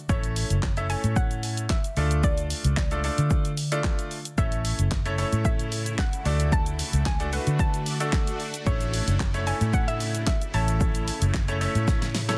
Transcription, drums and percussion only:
0.09 kick, shaker
0.23 closed hi-hat, shaker
0.36 open hi-hat, shaker
0.50 closed hi-hat, shaker
0.63 kick, snare, clap, shaker
0.77 closed hi-hat, shaker
0.90 open hi-hat, shaker
1.04 closed hi-hat, shaker
1.16 kick, shaker
1.31 closed hi-hat, shaker
1.43 open hi-hat, shaker
1.57 closed hi-hat, shaker
1.70 kick, snare, clap, shaker
1.84 closed hi-hat, shaker
1.97 open hi-hat, shaker
2.11 closed hi-hat, shaker
2.23 kick, shaker
2.38 closed hi-hat, shaker
2.50 open hi-hat, shaker
2.64 closed hi-hat, shaker
2.77 kick, snare, clap, shaker
2.91 closed hi-hat, shaker
3.04 open hi-hat, shaker
3.18 closed hi-hat, shaker
3.30 kick, shaker
3.45 closed hi-hat, shaker
3.57 open hi-hat, shaker
3.72 closed hi-hat, shaker
3.84 kick, snare, clap, shaker
3.99 closed hi-hat, shaker
4.11 open hi-hat, shaker
4.25 closed hi-hat, shaker
4.38 kick, shaker
4.52 closed hi-hat, shaker
4.65 open hi-hat, shaker
4.79 closed hi-hat, shaker
4.91 kick, snare, clap, shaker
5.06 closed hi-hat, shaker
5.18 open hi-hat, shaker
5.33 closed hi-hat, shaker
5.45 kick, shaker
5.59 closed hi-hat, shaker
5.72 open hi-hat, shaker
5.86 closed hi-hat, shaker
5.98 kick, snare, clap, shaker
6.13 closed hi-hat, shaker
6.25 open hi-hat, shaker
6.40 closed hi-hat, shaker
6.52 kick, shaker
6.66 closed hi-hat, shaker
6.79 open hi-hat, shaker
6.93 closed hi-hat, shaker
7.06 kick, snare, clap, shaker
7.20 closed hi-hat, shaker
7.33 open hi-hat, shaker
7.47 closed hi-hat, shaker
7.59 kick, shaker
7.74 closed hi-hat, shaker
7.86 open hi-hat, shaker
8.00 closed hi-hat, shaker
8.13 kick, snare, clap, shaker
8.27 closed hi-hat, shaker
8.40 open hi-hat, shaker
8.54 closed hi-hat, shaker
8.66 kick, shaker
8.81 closed hi-hat, shaker
8.94 open hi-hat, shaker
9.08 closed hi-hat, shaker
9.20 kick, snare, clap, shaker
9.34 closed hi-hat, shaker
9.47 open hi-hat, shaker
9.61 closed hi-hat, shaker
9.73 kick, shaker
9.88 closed hi-hat, shaker
10.00 open hi-hat, shaker
10.15 closed hi-hat, shaker
10.27 kick, snare, clap, shaker
10.42 closed hi-hat, shaker
10.54 open hi-hat, shaker
10.68 closed hi-hat, shaker
10.81 kick, shaker
10.95 closed hi-hat, shaker
11.08 open hi-hat, shaker
11.22 closed hi-hat, shaker
11.34 kick, snare, clap, shaker
11.48 closed hi-hat, shaker
11.61 open hi-hat, shaker
11.75 closed hi-hat, shaker
11.88 kick, snare, shaker
12.02 snare, closed hi-hat, shaker
12.15 snare, open hi-hat, shaker
12.29 snare, closed hi-hat, shaker

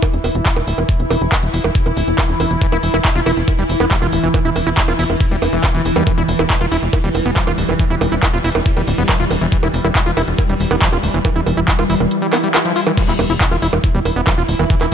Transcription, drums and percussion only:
0.03 kick, closed hi-hat, high bongo
0.13 closed hi-hat
0.24 open hi-hat, high bongo
0.35 closed hi-hat
0.46 kick, clap, closed hi-hat
0.56 closed hi-hat, high bongo
0.67 open hi-hat
0.78 closed hi-hat, high bongo
0.89 kick, closed hi-hat
1.00 closed hi-hat
1.10 open hi-hat, high bongo
1.21 closed hi-hat
1.32 kick, clap, closed hi-hat, high bongo
1.43 closed hi-hat
1.54 open hi-hat
1.64 closed hi-hat, high bongo
1.75 kick, closed hi-hat
1.86 closed hi-hat, high bongo
1.97 open hi-hat
2.08 closed hi-hat
2.18 kick, clap, closed hi-hat, high bongo
2.29 closed hi-hat
2.40 open hi-hat, high bongo
2.51 closed hi-hat
2.62 kick, closed hi-hat
2.72 closed hi-hat, high bongo
2.83 open hi-hat
2.94 closed hi-hat, high bongo
3.05 kick, clap, closed hi-hat
3.15 closed hi-hat
3.26 open hi-hat, high bongo
3.37 closed hi-hat
3.48 kick, closed hi-hat, high bongo
3.59 closed hi-hat
3.69 open hi-hat
3.80 closed hi-hat, high bongo
3.91 kick, clap, closed hi-hat
4.02 closed hi-hat, high bongo
4.13 open hi-hat
4.23 closed hi-hat
4.34 kick, closed hi-hat, high bongo
4.45 closed hi-hat
4.56 open hi-hat, high bongo
4.67 closed hi-hat
4.77 kick, clap, closed hi-hat
4.88 closed hi-hat, high bongo
4.99 open hi-hat
5.10 closed hi-hat, high bongo
5.20 kick, closed hi-hat
5.31 closed hi-hat
5.42 open hi-hat, high bongo
5.53 closed hi-hat
5.64 kick, clap, closed hi-hat, high bongo
5.74 closed hi-hat
5.85 open hi-hat
5.96 closed hi-hat, high bongo
6.07 kick, closed hi-hat, high bongo
6.18 closed hi-hat
6.28 open hi-hat
6.39 closed hi-hat, high bongo
6.50 kick, clap, closed hi-hat
6.61 closed hi-hat, high bongo
6.72 open hi-hat
6.93 kick, closed hi-hat, high bongo
7.04 closed hi-hat
7.15 open hi-hat, high bongo
7.26 closed hi-hat
7.36 kick, clap, closed hi-hat
7.47 closed hi-hat, high bongo
7.58 open hi-hat
7.69 closed hi-hat, high bongo
7.79 kick, closed hi-hat
7.90 closed hi-hat
8.01 open hi-hat, high bongo
8.12 closed hi-hat
8.23 kick, clap, closed hi-hat, high bongo
8.33 closed hi-hat
8.44 open hi-hat
8.55 closed hi-hat, high bongo
8.66 kick, closed hi-hat
8.77 closed hi-hat, high bongo
8.87 open hi-hat
8.98 closed hi-hat
9.09 kick, clap, closed hi-hat, high bongo
9.20 closed hi-hat
9.31 open hi-hat, high bongo
9.41 closed hi-hat
9.52 kick, closed hi-hat
9.63 closed hi-hat, high bongo
9.74 open hi-hat
9.85 closed hi-hat, high bongo
9.95 kick, clap, closed hi-hat
10.06 closed hi-hat
10.17 open hi-hat, high bongo
10.28 closed hi-hat
10.38 kick, closed hi-hat, high bongo
10.49 closed hi-hat
10.60 open hi-hat
10.71 closed hi-hat, high bongo
10.82 kick, clap, closed hi-hat
10.92 closed hi-hat, high bongo
11.03 open hi-hat
11.14 closed hi-hat
11.25 kick, closed hi-hat, high bongo
11.36 closed hi-hat
11.46 open hi-hat, high bongo
11.57 closed hi-hat
11.68 kick, clap, closed hi-hat
11.79 closed hi-hat, high bongo
11.90 open hi-hat
12.00 closed hi-hat, high bongo
12.11 closed hi-hat
12.22 closed hi-hat
12.33 clap, open hi-hat, high bongo
12.44 closed hi-hat
12.54 clap, closed hi-hat, high bongo
12.65 closed hi-hat
12.76 open hi-hat
12.87 high bongo
12.97 kick, closed hi-hat, crash, high bongo
13.08 clap, closed hi-hat
13.19 open hi-hat, high bongo
13.30 closed hi-hat
13.41 kick, clap, closed hi-hat
13.51 closed hi-hat, high bongo
13.62 open hi-hat
13.73 closed hi-hat, high bongo
13.84 kick, closed hi-hat
13.95 closed hi-hat
14.05 open hi-hat, high bongo
14.16 closed hi-hat
14.27 kick, clap, closed hi-hat, high bongo
14.38 closed hi-hat
14.49 open hi-hat
14.59 closed hi-hat, high bongo
14.70 kick, closed hi-hat
14.81 clap, closed hi-hat, high bongo

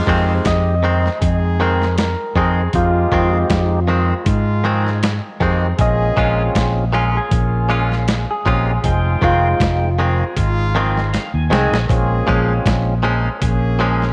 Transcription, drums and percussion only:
0.07 kick
0.45 kick, snare, closed hi-hat
1.06 snare
1.22 kick, closed hi-hat
1.82 snare
1.98 snare, closed hi-hat
2.36 kick
2.73 kick, closed hi-hat
3.12 kick
3.50 kick, snare, closed hi-hat
4.26 kick, closed hi-hat
4.87 snare
5.03 snare, closed hi-hat
5.41 kick
5.79 kick, closed hi-hat
6.17 kick
6.55 kick, snare, closed hi-hat
7.31 kick, closed hi-hat
7.92 snare
8.08 snare, closed hi-hat
8.46 kick
8.84 kick, closed hi-hat
9.22 kick
9.60 kick, snare, closed hi-hat
10.37 kick, closed hi-hat
10.97 snare
11.14 snare, closed hi-hat
11.53 snare
11.74 snare
11.89 kick, closed hi-hat
12.28 kick
12.66 kick, snare, closed hi-hat
13.42 kick, closed hi-hat
14.02 snare

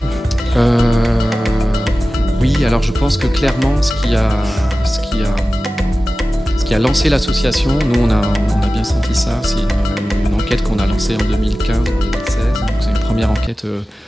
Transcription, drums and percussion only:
0.11 shaker
0.25 kick, mid tom, shaker
0.38 finger snap, cross-stick, high agogo, shaker
0.52 kick, low woodblock, shaker
0.66 shaker
0.79 high agogo, shaker
0.93 shaker
1.05 finger snap, kick, cross-stick, shaker
1.20 high agogo, shaker
1.32 finger snap, cross-stick, shaker
1.46 finger snap, cross-stick, shaker
1.60 low woodblock, shaker
1.74 high agogo, shaker
1.86 finger snap, kick, cross-stick, shaker
2.01 shaker
2.14 kick, high agogo, shaker
2.28 shaker
2.41 kick, mid tom, shaker
2.55 finger snap, cross-stick, high agogo, shaker
2.68 low woodblock, shaker
2.83 shaker
2.95 kick, high agogo, shaker
3.09 mid tom, shaker
3.21 finger snap, kick, cross-stick, shaker
3.36 high agogo, shaker
3.48 finger snap, cross-stick, shaker
3.62 finger snap, cross-stick, shaker
3.76 kick, shaker
3.90 high agogo, shaker
4.03 finger snap, cross-stick, shaker
4.17 shaker
4.30 kick, high agogo, shaker
4.44 shaker
4.57 shaker
4.71 finger snap, cross-stick, high agogo, shaker
4.84 kick, low woodblock, shaker
4.99 shaker
5.11 high agogo, shaker
5.25 shaker
5.38 finger snap, kick, cross-stick, shaker
5.53 high agogo, shaker
5.65 finger snap, cross-stick, shaker
5.78 finger snap, cross-stick, shaker
5.92 kick, shaker
6.06 high agogo, shaker
6.19 finger snap, cross-stick, shaker
6.33 shaker
6.46 kick, high agogo, shaker
6.60 shaker
6.73 shaker
6.87 finger snap, cross-stick, high agogo, shaker
7.00 kick, low woodblock, shaker
7.15 shaker
7.27 high agogo, shaker
7.41 shaker
7.54 finger snap, kick, cross-stick, shaker
7.69 high agogo, shaker
7.81 finger snap, cross-stick, shaker
7.94 finger snap, cross-stick, shaker
8.08 kick, shaker
8.23 high agogo, shaker
8.35 finger snap, cross-stick, shaker
8.49 shaker
8.62 kick, high agogo, shaker
8.76 shaker
8.90 shaker
9.03 finger snap, cross-stick, high agogo, shaker
9.16 kick, low woodblock, shaker
9.31 shaker
9.43 high agogo, shaker
9.57 shaker
9.70 finger snap, kick, cross-stick, shaker
9.85 high agogo, shaker
9.97 finger snap, cross-stick, shaker
10.10 finger snap, cross-stick, shaker
10.25 kick, low woodblock, shaker
10.39 high agogo, shaker
10.51 finger snap, cross-stick, shaker
10.65 shaker
10.79 kick, high agogo, shaker
10.92 shaker
11.06 shaker
11.19 finger snap, cross-stick, high agogo, shaker
11.33 kick, low woodblock, shaker
11.47 shaker
11.60 high agogo, shaker
11.74 kick, shaker
11.86 finger snap, kick, cross-stick, shaker
12.01 high agogo, shaker
12.13 finger snap, cross-stick, shaker
12.27 finger snap, cross-stick, shaker
12.41 kick, shaker
12.55 high agogo, shaker
12.68 finger snap, cross-stick, shaker
12.82 shaker
12.95 kick, high agogo, shaker
13.09 shaker
13.22 shaker
13.36 finger snap, cross-stick, high agogo, shaker

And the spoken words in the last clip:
Euh, oui, alors je pense que clairement, ce qui a, ce qui a, ce qui a lancé l'association, nous on a, on a bien senti ça. C'est une, enquête qu'on a lancée en 2015, en 2016. Donc c'est une première enquête euh,